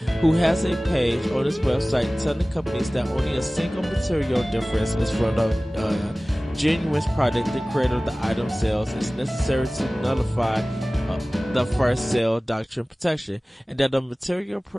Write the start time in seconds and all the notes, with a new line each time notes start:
0.07 A1 A2 E3 A3 C#4 E5, kick, closed hi-hat
0.32 A3 C#4 E4 A4, muted clean electric guitar stroke, closed hi-hat
0.45 C#2 A2 E3 A3 C#4 C#5, snare, closed hi-hat
0.70 D2 A3 C#4 E4 A4 C#5, muted clean electric guitar stroke, snare, closed hi-hat
0.85 E2 C5, muted clean electric guitar stroke, kick, snare, closed hi-hat
1.10 G2 A2 E3 A3 C#4 G#4, closed hi-hat
1.24 F#2 A4, muted clean electric guitar stroke, snare, closed hi-hat
1.50 A4, muted clean electric guitar stroke, closed hi-hat
1.62 A1 A2 E3 A3 C#4, kick, closed hi-hat
1.88 muted clean electric guitar stroke, closed hi-hat
2.01 C#2 A2 E3 A3 C#4, snare, closed hi-hat
2.27 D2, muted clean electric guitar stroke, closed hi-hat
2.40 E2, muted clean electric guitar stroke, kick, closed hi-hat
2.66 G2 A2 E3 A3 C#4 E4 A4, closed hi-hat
2.79 C#2, muted clean electric guitar stroke, snare, closed hi-hat
3.04 A3 D4 F#4 A4, muted clean electric guitar stroke, closed hi-hat
3.18 D2 D3 F#3 A3 D4 C5, kick, closed hi-hat
3.44 muted clean electric guitar stroke, closed hi-hat
3.57 F#2 D3 F#3 A3 D4 D5, snare, closed hi-hat
3.82 F#1 B3 D4 G4 B4 D5, muted clean electric guitar stroke, closed hi-hat
3.95 G1, muted clean electric guitar stroke, kick, closed hi-hat
4.21 E2 G2 G3 B3 D4, closed hi-hat
4.34 G#1 F5, muted clean electric guitar stroke, snare, closed hi-hat
4.60 A3 C#4 E4 A4 E5, muted clean electric guitar stroke, closed hi-hat
4.73 A1 A2 E3 A3 C#4, kick, closed hi-hat
4.99 C5, muted clean electric guitar stroke, kick, snare, closed hi-hat
5.11 C#2 A2 E3 A3 C#4 C#5, snare, closed hi-hat
5.37 D2 A3 C#4 E4 A4, muted clean electric guitar stroke, closed hi-hat
5.50 E2, muted clean electric guitar stroke, kick, closed hi-hat
5.76 G2 A2 E3 A3 C#4 E4 A4, closed hi-hat
5.89 E2, muted clean electric guitar stroke, snare, closed hi-hat
6.15 muted clean electric guitar stroke, closed hi-hat
6.29 D2 D3 F#3 A3 D4, kick, closed hi-hat
6.54 muted clean electric guitar stroke, closed hi-hat
6.67 F#2 D3 F#3 A3 D4, snare, closed hi-hat
6.93 G2 A5, muted clean electric guitar stroke, closed hi-hat
7.06 A2 E5, muted clean electric guitar stroke, kick, closed hi-hat
7.22 A5
7.31 B2 D3 F#3 A3 D4 A5, closed hi-hat
7.44 B2 E5, muted clean electric guitar stroke, snare, closed hi-hat
7.60 A5
7.69 G#5, muted clean electric guitar stroke, closed hi-hat
7.74 A5
7.83 D2 D3 F#3 A3 D4, kick, closed hi-hat
8.09 muted clean electric guitar stroke, closed hi-hat
8.23 F#2 D3 F#3 A3 D4, snare, closed hi-hat
8.47 G2 F5, muted clean electric guitar stroke, closed hi-hat
8.51 F#5
8.62 A2, muted clean electric guitar stroke, kick, closed hi-hat
8.87 B2 D3 F#3 A3 D4, closed hi-hat
9.00 B2, muted clean electric guitar stroke, snare, closed hi-hat
9.25 E5, muted clean electric guitar stroke, closed hi-hat
9.38 D2 D3 F#3 A3 D4 E5, kick, closed hi-hat
9.64 D5, muted clean electric guitar stroke, closed hi-hat
9.77 F#2 D3 F#3 A3 D4 B4, snare, closed hi-hat
10.03 G2 A4, muted clean electric guitar stroke, closed hi-hat
10.17 A2, muted clean electric guitar stroke, kick, closed hi-hat
10.42 B2 D3 F#3 A3 D4, closed hi-hat
10.55 B2 E5, muted clean electric guitar stroke, snare, closed hi-hat
10.81 D5, muted clean electric guitar stroke, snare, closed hi-hat
10.93 D2 D3 F#3 A3 D4, kick, closed hi-hat
11.19 muted clean electric guitar stroke, closed hi-hat
11.32 F#2 D3 F#3 A3 D4 B4, snare, closed hi-hat
11.58 G2, muted clean electric guitar stroke, closed hi-hat
11.69 A2 F4, muted clean electric guitar stroke, kick, closed hi-hat
11.74 F#4
11.97 B2 D3 F#3 A3 D4, closed hi-hat
12.10 B2 D4 F#4, muted clean electric guitar stroke, snare, closed hi-hat